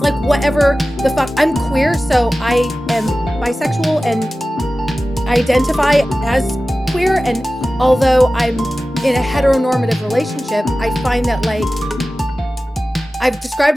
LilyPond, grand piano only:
\new Staff \with { instrumentName = "Grand piano" } { \time 4/4 \key a \phrygian \tempo 4 = 158 <c g e' a'>8 r16 <c g e' g'>4 r8. <c g e' g'>4 r8 | <d bes f' bes'>4~ <d bes f' bes'>16 r4 r16 <d bes f' bes'>8. r16 <d bes f' bes'>16 r16 | <e c' g' a'>8 r16 <e c' g' a'>4 r8. <e c' g' a'>4 r8 | <d bes g' bes'>4~ <d bes g' bes'>16 r4 r16 <d bes g' a'>8. r16 <d bes g' a'>16 r16 |
<c g e' a'>8 r16 <c g e' g'>4 r8. <c g e' g'>4 r8 | <d bes f' bes'>4~ <d bes f' bes'>16 r4 r16 <d bes f' bes'>8. r16 <d bes f' bes'>16 r16 | <e c' g' a'>8 r16 <e c' g' a'>4 r8. <e c' g' a'>4 r8 | <d bes g' bes'>4~ <d bes g' bes'>16 r4 r16 <d bes g' a'>8. r16 <d bes g' a'>16 r16 |
r1 | }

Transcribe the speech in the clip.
like whatever the fuck. I'm queer so i am bisexual and identify as queer and although i'm in a heteronormative relationship i find that like i've described